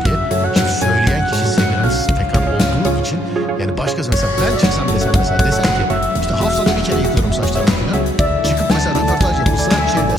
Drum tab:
CC |----------------|----------------|x---------------|----------------|
HH |x-x-x-x-x-x-x-o-|x-x-x-x---------|--xx--xxx-xx--xx|x-xx--xxx-xx--xx|
CP |----------------|----------------|------------x---|------------x---|
SD |----o-------o---|----o-----------|----o-------o---|----o-------o---|
BD |o-------o-------|o-o-------------|o-------o-o-----|--------o-------|

CC |----------------|
HH |x-xx--xxx-xx--xx|
CP |------------x---|
SD |----o-------o---|
BD |o-------o-o-----|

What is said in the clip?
diye. Şimdi söyleyen kişi Semiramis Pekan olduğu için yani başkası mesela ben çıksam desem mesela desem ki işte haftada bir kere yıkıyorum saçlarımı filan. Çıkıp mesela röportaj yapılsa şey der